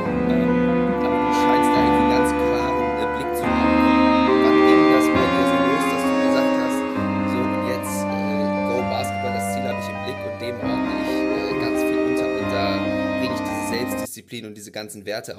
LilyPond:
<<
  \new Staff \with { instrumentName = "Violin" } { \time 4/4 \key g \phrygian \tempo 4 = 68 b'4 b'2. | c''4 c''4 des''2 | c''4 d''4 f''4 ees''8 d''8 | ees''4 ees''2. | }
  \new Staff \with { instrumentName = "Grand piano" } { \time 4/4 \key g \phrygian d,16 b16 b'16 f'16 b''16 f''16 b'16 f'16 d,16 b16 b'16 f'16 b''16 f''16 b'16 f'16 | ees,16 ees'16 c''16 ees''16 c'''16 g''16 ees''16 c''16 f,16 des'16 des''16 aes'16 des'''16 aes''16 des''16 aes'16 | g,16 d'16 c''16 d''16 c'''16 g''16 d''16 c''16 g,16 d'16 b'16 d''16 b''16 g''16 d''16 b'16 | c,16 ees'16 c''16 ees''16 c'''16 g''16 ees''16 c''16 g,16 ees'16 c''16 ees''16 c'''16 g''16 ees''16 c''16 | }
  \new Staff \with { instrumentName = "Viola" } { \time 4/4 \key g \phrygian b4 d'2~ d'8 r8 | ees'4 g'4 f'4 ees'4 | ees'4 d'2 r4 | ees'16 f'16 g'16 aes'16 g'4 f'8 ees'8 d'8 c'8 | }
  \new Staff \with { instrumentName = "Cello" } { \time 4/4 \key g \phrygian f4 b2~ b8 r8 | c'4 ees'4 des'4 c'4 | c'4 g2 r4 | c'16 d'16 ees'16 f'16 ees'4 d'8 c'8 bes8 aes8 | }
>>